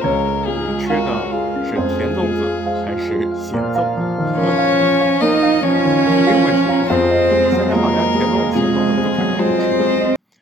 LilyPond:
<<
  \new Staff \with { instrumentName = "Synth pluck" } { \time 4/4 \key bes \minor \tempo 4 = 71 des'16 r16 f'16 f'16 des'16 des''16 aes'16 des'16 c''16 aes'16 f'16 f''16 c''16 f'16 aes'16 f''16 | bes'16 bes''16 r8 bes'16 f''16 des''16 des''16 bes'16 f''16 f''16 des''16 bes'16 f''16 des''16 bes''16 | f'16 ees''16 r8 f'16 c''16 aes'16 aes'16 f'16 c''16 c''16 aes'16 f'16 c''16 aes'16 ees''16 | }
  \new Staff \with { instrumentName = "Violin" } { \time 4/4 \key bes \minor bes'8 aes'8 ges'8 f'8 aes'4. r8 | r4 des''4 ees''8 des''4. | c''4 bes'4 aes'4 c''4 | }
  \new Staff \with { instrumentName = "Harmonium" } { \time 4/4 \key bes \minor <aes f''>1 | <f f' f''>1 | <aes f' ees''>1 | }
  \new Staff \with { instrumentName = "Cello" } { \time 4/4 \key bes \minor aes2 aes4.~ aes16 r16 | r4 des'4 ees'8 des'4. | c'4 bes4 aes4 c'4 | }
  \new Staff \with { instrumentName = "Grand piano" } { \time 4/4 \key bes \minor des''4 bes'4 c''4. r8 | r1 | r1 | }
  \new Staff \with { instrumentName = "Grand piano" } { \clef bass \time 4/4 \key bes \minor des,8 aes8 f''8 f'8 f,8 aes8 f''8 f'8 | bes,16 f''16 f16 ees16 f16 f''16 f16 f''16 bes16 f''16 f16 ees16 f16 f''16 f16 f''16 | f,16 ees''16 aes16 ges16 aes16 ees''16 aes16 ees''16 c16 ees''16 aes16 ges16 aes16 ees''16 aes16 ees''16 | }
>>